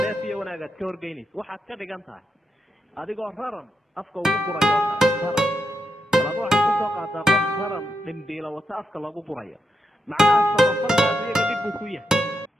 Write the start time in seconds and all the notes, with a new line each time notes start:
Already playing: G4 C5
4.25 G4
4.61 G#4
5.01 C5
5.37 C#5
6.13 C5
6.51 G#4
7.27 G4
10.19 G#4
10.58 C5
10.89 F5
10.98 C#5
11.35 F5
12.11 C#5